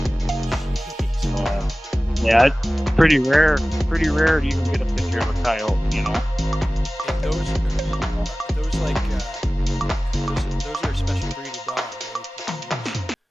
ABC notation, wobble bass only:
X:1
M:4/4
L:1/16
Q:"Swing 16ths" 1/4=128
K:Db
V:1 name="Wobble bass" clef=bass
F,,,2 F,,,2 G,,,2 z4 F,,,2 A,,,2 z2 | D,,3 D,, z2 D,,4 z2 D,,3 D,,- | D,,2 D,,2 E,,2 F,,2 D,,2 F,,4 z2 | A,,,3 A,,, z2 A,,,4 z2 A,,,3 A,,,- |
A,,,2 A,,,2 B,,,2 z4 A,,,2 C,,2 z2 | G,,,3 G,,, z2 G,,,4 z2 G,,3 G,,, | z16 |]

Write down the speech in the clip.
Jeez. So, Wow. Yeah, it's pretty rare. Pretty rare to even get a picture of a coyote. You know. And those are, are those like uh, those those are a special breed of dog, right? That they use.